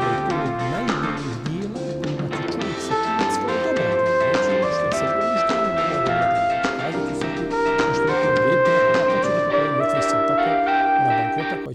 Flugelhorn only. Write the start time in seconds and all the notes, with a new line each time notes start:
Already playing: G4
0.31 F4
2.91 A4
3.48 C5
4.63 D5
4.93 E5
6.08 F5
7.52 A#4
8.09 C5
9.24 D5
9.52 D5
9.80 E5
10.38 F5
10.67 G5